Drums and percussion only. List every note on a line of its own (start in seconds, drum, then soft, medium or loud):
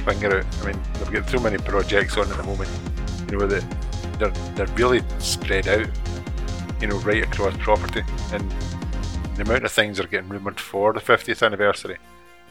0.10 open hi-hat loud
0.21 closed hi-hat soft
0.31 kick loud
0.31 closed hi-hat medium
0.42 closed hi-hat medium
0.52 open hi-hat loud
0.63 closed hi-hat medium
0.73 kick loud
0.73 closed hi-hat medium
0.84 closed hi-hat soft
0.95 kick medium
0.95 open hi-hat loud
1.06 closed hi-hat medium
1.16 kick loud
1.16 closed hi-hat medium
1.27 closed hi-hat medium
1.37 open hi-hat loud
1.48 closed hi-hat medium
1.59 kick loud
1.59 closed hi-hat medium
1.69 closed hi-hat medium
1.80 open hi-hat loud
1.91 closed hi-hat medium
2.01 kick loud
2.01 closed hi-hat medium
2.12 clap medium
2.12 closed hi-hat medium
2.22 open hi-hat loud
2.33 clap loud
2.33 closed hi-hat medium
2.44 kick loud
2.44 closed hi-hat medium
2.44 crash loud
2.55 closed hi-hat medium
2.65 open hi-hat loud
2.76 closed hi-hat medium
2.86 kick loud
2.86 closed hi-hat medium
2.97 closed hi-hat medium
3.08 open hi-hat loud
3.18 closed hi-hat medium
3.29 kick loud
3.29 closed hi-hat medium
3.40 closed hi-hat medium
3.50 open hi-hat loud
3.61 closed hi-hat medium
3.71 kick loud
3.71 closed hi-hat medium
3.82 closed hi-hat medium
3.93 open hi-hat loud
4.03 closed hi-hat medium
4.14 kick loud
4.14 closed hi-hat medium
4.25 closed hi-hat medium
4.35 open hi-hat loud
4.46 closed hi-hat medium
4.56 kick loud
4.56 closed hi-hat medium
4.67 closed hi-hat medium
4.78 open hi-hat loud
4.89 closed hi-hat medium
4.99 kick loud
4.99 closed hi-hat medium
5.10 closed hi-hat medium
5.20 open hi-hat loud
5.31 closed hi-hat medium
5.42 kick loud
5.42 closed hi-hat medium
5.53 closed hi-hat medium
5.63 open hi-hat loud
5.74 closed hi-hat medium
5.84 kick loud
5.84 closed hi-hat medium
5.95 closed hi-hat medium
6.06 open hi-hat loud
6.16 closed hi-hat medium
6.27 kick loud
6.27 closed hi-hat medium
6.38 closed hi-hat medium
6.48 open hi-hat loud
6.59 closed hi-hat medium
6.69 kick loud
6.69 closed hi-hat medium
6.80 closed hi-hat medium
6.91 open hi-hat loud
7.01 closed hi-hat medium
7.12 kick loud
7.12 closed hi-hat medium
7.23 closed hi-hat medium
7.33 open hi-hat loud
7.44 closed hi-hat medium
7.54 kick loud
7.54 closed hi-hat medium
7.65 closed hi-hat medium
7.76 kick medium
7.76 open hi-hat loud
7.86 closed hi-hat medium
7.97 kick loud
7.97 closed hi-hat medium
8.08 closed hi-hat medium
8.18 open hi-hat loud
8.29 closed hi-hat medium
8.39 kick loud
8.39 closed hi-hat medium
8.50 closed hi-hat medium
8.61 open hi-hat loud
8.72 closed hi-hat medium
8.82 kick loud
8.82 closed hi-hat medium
8.93 closed hi-hat medium
9.03 open hi-hat loud
9.14 closed hi-hat medium
9.25 kick loud
9.25 closed hi-hat medium
9.35 closed hi-hat medium
9.46 open hi-hat loud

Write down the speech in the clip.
finger out. I mean, they've got so many projects on at the moment, you know, that they're they're really spread out, you know, right across property, and the amount of things are getting rumoured for the 50th anniversary.